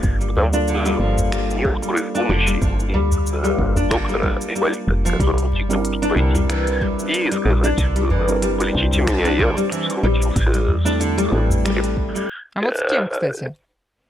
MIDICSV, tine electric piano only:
0, 0, Header, 1, 2, 480
1, 0, Start_track
1, 0, Tempo, 645161
1, 28, Time_signature, 4, 2, 24, 8
1, 9148, End_track
2, 0, Start_track
2, 0, Title_t, "Tine electric piano"
2, 0, Program_c, 0, 4
2, 0, Note_on_c, 0, 55, 79
2, 0, Note_on_c, 0, 58, 73
2, 0, Note_on_c, 0, 62, 75
2, 0, Note_on_c, 0, 65, 72
2, 0, Note_on_c, 0, 70, 90
2, 357, Note_off_c, 0, 55, 0
2, 361, Note_off_c, 0, 58, 0
2, 364, Note_off_c, 0, 62, 0
2, 368, Note_off_c, 0, 65, 0
2, 372, Note_off_c, 0, 70, 0
2, 389, Note_on_c, 0, 55, 69
2, 393, Note_on_c, 0, 58, 64
2, 397, Note_on_c, 0, 62, 70
2, 400, Note_on_c, 0, 65, 71
2, 405, Note_on_c, 0, 69, 82
2, 717, Note_off_c, 0, 55, 0
2, 719, Note_off_c, 0, 58, 0
2, 721, Note_off_c, 0, 62, 0
2, 722, Note_off_c, 0, 65, 0
2, 725, Note_off_c, 0, 69, 0
2, 727, Note_on_c, 0, 55, 86
2, 734, Note_on_c, 0, 58, 75
2, 742, Note_on_c, 0, 62, 73
2, 750, Note_on_c, 0, 65, 80
2, 758, Note_on_c, 0, 69, 90
2, 2277, Note_off_c, 0, 55, 0
2, 2281, Note_off_c, 0, 58, 0
2, 2285, Note_off_c, 0, 62, 0
2, 2289, Note_off_c, 0, 65, 0
2, 2293, Note_off_c, 0, 69, 0
2, 2655, Note_on_c, 0, 55, 80
2, 2662, Note_on_c, 0, 58, 75
2, 2668, Note_on_c, 0, 62, 74
2, 2677, Note_on_c, 0, 65, 76
2, 2684, Note_on_c, 0, 70, 83
2, 3848, Note_off_c, 0, 55, 0
2, 3852, Note_off_c, 0, 58, 0
2, 3855, Note_off_c, 0, 62, 0
2, 3859, Note_off_c, 0, 65, 0
2, 3863, Note_off_c, 0, 70, 0
2, 4234, Note_on_c, 0, 55, 77
2, 4237, Note_on_c, 0, 60, 67
2, 4240, Note_on_c, 0, 62, 68
2, 4246, Note_on_c, 0, 64, 68
2, 4248, Note_on_c, 0, 70, 81
2, 4560, Note_off_c, 0, 55, 0
2, 4561, Note_off_c, 0, 60, 0
2, 4562, Note_off_c, 0, 62, 0
2, 4565, Note_off_c, 0, 64, 0
2, 4566, Note_off_c, 0, 70, 0
2, 4579, Note_on_c, 0, 55, 88
2, 4587, Note_on_c, 0, 60, 82
2, 4594, Note_on_c, 0, 62, 77
2, 4600, Note_on_c, 0, 64, 83
2, 4608, Note_on_c, 0, 70, 89
2, 6123, Note_off_c, 0, 55, 0
2, 6127, Note_off_c, 0, 60, 0
2, 6131, Note_off_c, 0, 62, 0
2, 6134, Note_off_c, 0, 64, 0
2, 6138, Note_off_c, 0, 70, 0
2, 6155, Note_on_c, 0, 55, 83
2, 6157, Note_on_c, 0, 60, 70
2, 6161, Note_on_c, 0, 62, 76
2, 6166, Note_on_c, 0, 64, 74
2, 6169, Note_on_c, 0, 70, 87
2, 6480, Note_off_c, 0, 55, 0
2, 6481, Note_off_c, 0, 60, 0
2, 6483, Note_off_c, 0, 62, 0
2, 6485, Note_off_c, 0, 64, 0
2, 6487, Note_off_c, 0, 70, 0
2, 6491, Note_on_c, 0, 55, 86
2, 6498, Note_on_c, 0, 60, 78
2, 6506, Note_on_c, 0, 62, 81
2, 6514, Note_on_c, 0, 64, 78
2, 6521, Note_on_c, 0, 72, 95
2, 7687, Note_off_c, 0, 55, 0
2, 7690, Note_off_c, 0, 60, 0
2, 7694, Note_off_c, 0, 62, 0
2, 7698, Note_off_c, 0, 64, 0
2, 7701, Note_off_c, 0, 72, 0
2, 8071, Note_on_c, 0, 55, 78
2, 8074, Note_on_c, 0, 57, 67
2, 8079, Note_on_c, 0, 60, 70
2, 8083, Note_on_c, 0, 64, 72
2, 8086, Note_on_c, 0, 69, 81
2, 8398, Note_off_c, 0, 55, 0
2, 8400, Note_off_c, 0, 57, 0
2, 8402, Note_off_c, 0, 60, 0
2, 8404, Note_off_c, 0, 64, 0
2, 8405, Note_off_c, 0, 69, 0
2, 8409, Note_on_c, 0, 55, 92
2, 8416, Note_on_c, 0, 57, 80
2, 8422, Note_on_c, 0, 60, 84
2, 8431, Note_on_c, 0, 64, 78
2, 8439, Note_on_c, 0, 69, 99
2, 9148, Note_off_c, 0, 55, 0
2, 9148, Note_off_c, 0, 57, 0
2, 9148, Note_off_c, 0, 60, 0
2, 9148, Note_off_c, 0, 64, 0
2, 9148, Note_off_c, 0, 69, 0
2, 9148, End_track
0, 0, End_of_file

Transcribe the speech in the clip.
Потому что нет скорой помощи, нет э, доктора, инвалида, к которому тигр может пойти и сказать, э, полечите меня, я вот тут схватился с... Кем. А вот с кем, кстати?